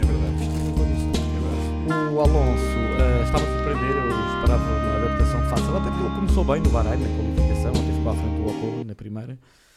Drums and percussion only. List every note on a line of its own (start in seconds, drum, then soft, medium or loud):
0.03 kick loud
0.03 ride medium
0.40 ride soft
0.77 kick medium
0.77 ride soft
1.13 snare loud
1.13 ride medium
1.51 ride soft
1.88 ride medium
2.25 kick loud
2.25 ride medium
2.62 ride soft
2.99 kick medium
2.99 ride soft
3.36 snare loud
3.36 ride medium
3.73 ride soft
4.10 ride medium
4.46 kick loud
4.46 ride medium
4.83 ride soft
5.19 kick medium
5.19 ride medium
5.55 snare loud
5.55 ride medium
5.93 ride soft
6.29 kick medium
6.29 ride medium
6.65 kick loud
6.65 ride medium
7.01 ride soft
7.38 kick medium
7.38 ride soft
7.74 snare loud
7.74 ride medium
8.11 ride soft
8.48 ride medium